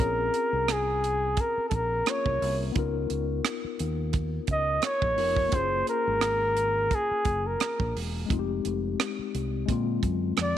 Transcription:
Already playing: C4 C#4 A#4 C#5
0.00 A#1 F4 G#4
0.34 closed hi-hat
0.53 C2
0.68 G#4, cross-stick, closed hi-hat
1.04 closed hi-hat
1.37 A#4, kick, closed hi-hat
1.57 muted fingered electric bass stroke
1.68 A#1 A4, kick, closed hi-hat
1.75 A#4
2.05 A#3 C#4 F4 A#4, cross-stick, closed hi-hat
2.10 C#5
2.26 C2, kick
2.42 C2, open hi-hat
2.72 B3 D#4, kick, closed hi-hat
2.76 C#2 F4 A#4
3.10 C#2, closed hi-hat
3.45 cross-stick, closed hi-hat
3.64 muted fingered electric bass stroke
3.79 D#2, closed hi-hat
4.13 kick, cross-stick, closed hi-hat
4.47 C#2, kick, closed hi-hat
4.52 D#5
4.82 C#5, cross-stick, closed hi-hat
5.02 A#1, kick
5.16 F1 B3 D#4 F4 A#4, open hi-hat
5.36 kick
5.49 F#1 A#3 C#4, kick, closed hi-hat
5.54 F4 G#4 C5
5.87 A#4, closed hi-hat
6.07 G#1
6.21 cross-stick, closed hi-hat
6.57 closed hi-hat
6.91 G#4, kick, closed hi-hat
7.11 muted fingered electric bass stroke
7.25 F#1, kick, closed hi-hat
7.47 A#4
7.60 cross-stick, closed hi-hat
7.80 A#1, kick
7.96 E1, open hi-hat
8.26 G#3 C4
8.30 F1 D#4 F4, kick, closed hi-hat
8.39 G4
8.65 F1, closed hi-hat
9.00 cross-stick, closed hi-hat
9.19 muted fingered electric bass stroke
9.35 C2, closed hi-hat
9.66 A#2 G#3 C4, kick, closed hi-hat
9.70 D3 F4
10.03 F#2, kick, closed hi-hat
10.37 F2, cross-stick, closed hi-hat
10.42 D5

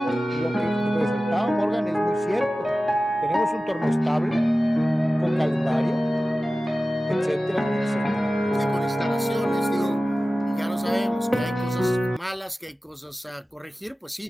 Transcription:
0.07 B2 A#4
0.54 G#3 B4
1.01 B3
1.48 D#4
1.95 G#4
2.41 C#5
2.65 D#5
2.88 G#5
3.34 D#4 A#5
3.82 D#2
4.28 A#2
4.32 D#5
4.76 D#3
5.22 F#3
5.27 C#5
5.70 A#3 D#5
6.43 F5
6.67 D#5
7.10 F#3 C#5
7.58 C#2
8.05 G#2 A#4
8.51 C#3
8.99 A#3 A#4
9.45 C#4
10.86 A#3
11.33 B1 B3
11.79 F#3

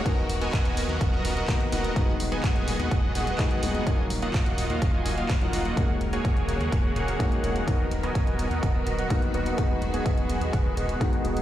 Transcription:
Already playing: F#4 A#4
0.04 D#1 D#3 F#3 B3 D#4 F#4 A#4 D#5 A#5, kick, closed hi-hat
0.30 D#1, open hi-hat
0.41 B3 F#4 A#4 D#5 G#5, closed hi-hat
0.53 D#1, kick, clap, closed hi-hat
0.65 D#1, closed hi-hat
0.77 D#1, open hi-hat
0.89 D#2 B3 F#4 A#4 D#5 F#5, closed hi-hat
1.01 D#1, kick, closed hi-hat
1.13 B3 F#4 A#4 D#5 A#5
1.25 D#1, open hi-hat
1.37 B3 F#4 A#4 D#5 F#5, closed hi-hat
1.48 D#1 D#3 A#3 B3 D#4 F#4, kick, clap, closed hi-hat
1.61 closed hi-hat
1.72 D#1 A#3 B3 D#4 F#4 A#4 D#5 F#5, open hi-hat
1.84 closed hi-hat
1.95 D#1 D#3 F#3 G#3 B3 D#4 F#4 G#4 D#5 F#5, kick, closed hi-hat
2.20 D#1, open hi-hat
2.32 B3 F#4 G#4 D#5 G#5, closed hi-hat
2.44 D#1, kick, clap, closed hi-hat
2.56 D#1, closed hi-hat
2.68 D#1, open hi-hat
2.79 D#2 B3 F#4 G#4 D#5 F#5, closed hi-hat
2.91 D#1, kick, closed hi-hat
3.15 D#1 B3 F#4 G#4 D#5 F#5, open hi-hat
3.27 closed hi-hat
3.38 D#1 D#3 G#3 B3 D#4 F#4, kick, clap, closed hi-hat
3.51 closed hi-hat
3.62 D#1 G#3 B3 D#4 F#4, open hi-hat
3.75 closed hi-hat
3.86 D#1 D#3 F#3 A#3 D#4 F4 F#4 A#4 D#5 G#5, kick, closed hi-hat
4.10 D#1, open hi-hat
4.22 A#3 F4 F#4 D#5 F#5, closed hi-hat
4.34 D#1, kick, clap, closed hi-hat
4.46 D#1, closed hi-hat
4.58 D#1, open hi-hat
4.70 D#2 A#3 F4 F#4 D#5 F5, closed hi-hat
4.82 D#1, kick, closed hi-hat
4.94 A#3 F4 F#4 D#5 G#5
5.06 D#1, open hi-hat
5.18 A#3 F4 F#4 D#5 F5, closed hi-hat
5.29 D#1, kick, clap, closed hi-hat
5.41 F#3 A#3 D#4 F4 F#4 D#5 F#5, closed hi-hat
5.53 D#1 F#3 A#3 D#4 F4, open hi-hat
5.65 A#3 F4 F#4 D#5 F#5, closed hi-hat
5.76 D#1 C#3 D#3 F#3 G#3 A#3 C#4 F#4 G#4 C#5 F#5, kick, closed hi-hat
6.01 D#1, closed hi-hat
6.13 A#3 F#4 G#4 C#5 G#5, closed hi-hat
6.25 D#1, kick, closed hi-hat
6.37 D#1, closed hi-hat
6.49 D#1, closed hi-hat
6.61 D#2 A#3 F#4 G#4 C#5 F#5, closed hi-hat
6.72 D#1, kick, closed hi-hat
6.96 D#1 A#3 F#4 G#4 C#5 F#5, closed hi-hat
7.08 closed hi-hat
7.19 D#1 D#3 G#3 A#3 C#4 F#4, kick, closed hi-hat
7.32 closed hi-hat
7.43 D#1 G#3 A#3 C#4 F#4, closed hi-hat
7.56 closed hi-hat
7.66 D#1 D#3 B3 D#4 F#4 A#4 D#5 A#5, kick, closed hi-hat
7.91 D#1, closed hi-hat
8.03 B3 F#4 A#4 D#5 G#5, closed hi-hat
8.15 D#1, kick, closed hi-hat
8.27 D#1, closed hi-hat
8.39 D#1, closed hi-hat
8.51 D#2 B3 F#4 A#4 D#5 F#5, closed hi-hat
8.63 D#1, kick, closed hi-hat
8.75 B3 F#4 A#4 D#5 A#5
8.87 D#1, closed hi-hat
8.99 B3 F#4 A#4 D#5 F#5, closed hi-hat
9.10 D#1 D#3 A#3 B3 D#4 F#4, kick, closed hi-hat
9.22 closed hi-hat
9.34 D#1 A#3 B3 D#4 F#4 A#4 D#5 F#5, closed hi-hat
9.46 closed hi-hat
9.57 D#1 D#3 G#3 B3 D#4 F#4 G#4 D#5 F#5, kick, closed hi-hat
9.82 D#1, closed hi-hat
9.94 B3 F#4 G#4 D#5 G#5, closed hi-hat
10.06 D#1, kick, closed hi-hat
10.18 D#1, closed hi-hat
10.29 D#1, closed hi-hat
10.41 D#2 B3 F#4 G#4 D#5 F#5, closed hi-hat
10.53 D#1, kick, closed hi-hat
10.77 D#1 B3 F#4 G#4 D#5 F#5, closed hi-hat
10.89 closed hi-hat
11.00 D#1 D#3 G#3 B3 D#4 F#4, kick, closed hi-hat
11.13 closed hi-hat
11.24 D#1 G#3 B3 D#4 F#4, closed hi-hat
11.37 closed hi-hat

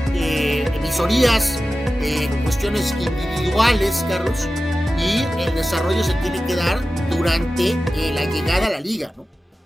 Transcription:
Already playing: C#2 C#3 C#5 E5
0.06 C#4 G#4 B4, kick, shaker
0.21 B3 F#5, shaker
0.36 B3 F#5, shaker
0.51 B4, shaker
0.65 D4 E4 B4, kick, cross-stick, mid tom, shaker
0.81 E4 G#4, shaker
0.95 F#4 F#5, shaker
1.11 F#5, shaker
1.26 C#4 E4 B4, kick, shaker
1.41 C#4 B4, shaker
1.56 A3 G#4, mid tom, shaker
1.71 F#5, shaker
1.86 B3 F#5, kick, cross-stick, shaker
2.01 C#4 B4, shaker
2.16 C#4 B4, shaker
2.32 G#4, shaker
2.46 C#4 F#5, kick, mid tom, shaker
2.61 B3 F#5, shaker
2.76 B3 B4, shaker
2.92 B4, shaker
3.06 D4 F#4 G#4, kick, cross-stick, shaker
3.21 E4 F#5, shaker
3.36 F#4 F#5, mid tom, shaker
3.51 B4, shaker
3.66 E2 E3 E4 B4, kick, shaker
3.81 C#4 A4, shaker
3.96 B3 F#5, shaker
4.12 F#5, shaker
4.26 B3 C#4 D4 B4, kick, cross-stick, mid tom, shaker
4.41 D4 B4, shaker
4.56 D4 A4, shaker
4.72 F#5, shaker
4.85 A3 C#4 E4 F#5, kick, shaker
5.02 B3 B4, shaker
5.17 B3 B4, mid tom, shaker
5.32 A4, shaker
5.46 D4 E4 F#5, kick, cross-stick, shaker
5.61 E4 F#5, shaker
5.76 F#4 B4, shaker
5.92 B4, shaker
6.06 D4 E4 A4, kick, mid tom, shaker
6.21 C#4 F#5, shaker
6.35 B3 C#4 F#5, shaker
6.52 B4, shaker
6.66 B3 C#4 B4, kick, cross-stick, shaker
6.82 D4 A4, shaker
6.96 C#4 D4 F#5, mid tom, shaker
7.11 F#5, shaker
7.26 B3 C#4 B4, kick, shaker
7.34 A3
7.41 B3 B4, shaker
7.56 B3, shaker
7.72 B4, shaker
7.86 D4 G#4, kick, cross-stick, mid tom, shaker
8.01 E4 B4, shaker
8.16 F#4 B4, shaker
8.31 B5, shaker
8.46 B1 B2 F#4 B4, kick, mid tom, shaker
8.61 D4 B4, shaker

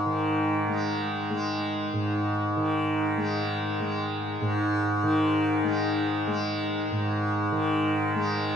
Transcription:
Already playing: G#2 G#3
0.06 D#3
0.68 G#3
1.30 G#3
1.93 G#2
2.57 D#3
3.17 G#3
3.80 G#3
4.41 G#2
5.03 D#3
5.64 G#3
6.27 G#3
6.92 G#2
7.52 D#3
8.15 G#3

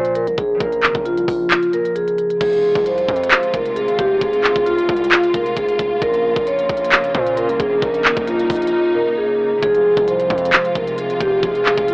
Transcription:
Already playing: A#2 C#3 F3 A#3 F4 A#4 C5
0.05 closed hi-hat
0.15 A#4, closed hi-hat
0.27 C2, closed hi-hat
0.38 A#1 G#4, kick, closed hi-hat
0.55 C#3 F3
0.60 A#1 A#3 F4 A#4, kick, closed hi-hat
0.66 A#4
0.72 closed hi-hat
0.83 G#1, clap
0.95 A#1, kick, closed hi-hat
1.05 F4, closed hi-hat
1.18 C2, closed hi-hat
1.28 A#1, kick, open hi-hat
1.51 F4, clap, closed hi-hat
1.63 closed hi-hat
1.70 C#3 F3 A#3 A#4, closed hi-hat
1.74 F4 A#4
1.85 closed hi-hat
1.96 G#4, closed hi-hat
2.08 closed hi-hat
2.18 closed hi-hat
2.30 closed hi-hat
2.41 F1 C3 G#3 F4 G#4, kick, closed hi-hat, crash
2.53 closed hi-hat
2.75 C2, kick, closed hi-hat
2.86 C5, closed hi-hat
2.98 closed hi-hat
3.08 F2, kick, closed hi-hat
3.16 closed hi-hat
3.24 closed hi-hat
3.31 clap, closed hi-hat
3.43 closed hi-hat
3.54 F1 A#4, kick, closed hi-hat
3.66 closed hi-hat
3.76 G#4, closed hi-hat
3.88 G#1, closed hi-hat
3.99 F1 G4, kick, closed hi-hat
4.21 F1 G#4, kick, closed hi-hat
4.33 closed hi-hat
4.44 clap
4.56 F1, kick, closed hi-hat
4.66 F4, closed hi-hat
4.78 closed hi-hat
4.89 C2, kick, closed hi-hat
4.96 closed hi-hat
5.04 closed hi-hat
5.11 F4, clap, closed hi-hat
5.23 closed hi-hat
5.34 F1 A#4, kick, closed hi-hat
5.46 closed hi-hat
5.56 F1 G#4, kick, closed hi-hat
5.69 closed hi-hat
5.79 F1, kick, closed hi-hat
6.02 A#1 C#3 A#3 A#4, kick, closed hi-hat
6.14 closed hi-hat
6.36 A#1, kick, closed hi-hat
6.47 C#5, closed hi-hat
6.59 closed hi-hat
6.69 A#1, kick, closed hi-hat
6.77 closed hi-hat
6.84 closed hi-hat
6.92 clap, closed hi-hat
7.04 closed hi-hat
7.14 A#2 C5, kick, closed hi-hat
7.27 closed hi-hat
7.37 A#4, closed hi-hat
7.49 C2, closed hi-hat
7.59 A#1 G#4, kick, closed hi-hat
7.82 A#1 D#4 A#4, kick, closed hi-hat
7.94 closed hi-hat
8.05 G#1, clap
8.17 A#1, kick, closed hi-hat
8.27 F4, closed hi-hat
8.39 C2, closed hi-hat
8.50 A#1, kick, closed hi-hat, open hi-hat
8.56 closed hi-hat
8.62 closed hi-hat
8.67 closed hi-hat
8.73 F4
8.95 A#4
9.17 G#4
9.57 C3 F3
9.63 F1 C3 G#3 F4 G#4, kick, closed hi-hat
9.69 G#4
9.75 closed hi-hat
9.97 C2, kick, closed hi-hat
10.08 C5, closed hi-hat
10.20 closed hi-hat
10.30 F2, kick, closed hi-hat
10.38 closed hi-hat
10.45 closed hi-hat
10.53 clap, closed hi-hat
10.65 closed hi-hat
10.75 F1 A#4, kick, closed hi-hat
10.87 closed hi-hat
10.98 G#4, closed hi-hat
11.10 G#1, closed hi-hat
11.21 F1 G4, kick, closed hi-hat
11.38 C3 F3
11.43 F1 G#3 F4 G#4, kick, closed hi-hat
11.49 G#4
11.55 closed hi-hat
11.66 clap
11.78 F1, kick, closed hi-hat
11.88 F4, closed hi-hat

